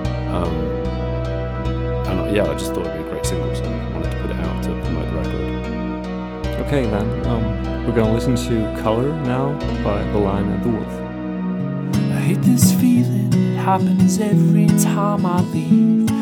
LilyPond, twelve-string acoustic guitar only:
\new Staff \with { instrumentName = "Twelve-string acoustic guitar" } { \time 4/4 \key b \major \tempo 4 = 75 g8 b8 e'8 g8 b8 e'8 b8 g8 | fis8 ais8 dis'8 fis8 ais8 dis'8 ais8 fis8 | g8 b8 e'8 g8 b8 e'8 b8 g8 | <fis ais dis'>1 | }